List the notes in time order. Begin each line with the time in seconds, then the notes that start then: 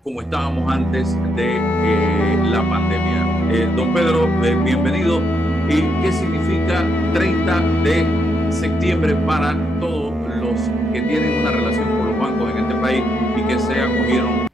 0.16 E2
0.56 G3 B3
1.39 E2 A4
1.79 G3 B3
2.20 G4
2.60 E2 F#4
3.01 G3 B3
3.41 E4
3.80 E2 F#4
4.21 G3 B3 G4
4.61 D4
5.01 E2 A3 C4 E4
5.42 A3 C4
5.82 F#4
6.23 E2 E4
6.63 A3 C4
7.43 E2
7.83 A3 C4
8.62 E2
9.03 A3 C4
9.82 D#2
10.21 A3 B3
11.00 D#2 B4
11.40 A3 B3
11.78 A4
12.16 D#2 G4
12.56 A3 B3
12.96 F#4
13.35 D#2 A4
13.73 A3 B3 B4
14.12 F#4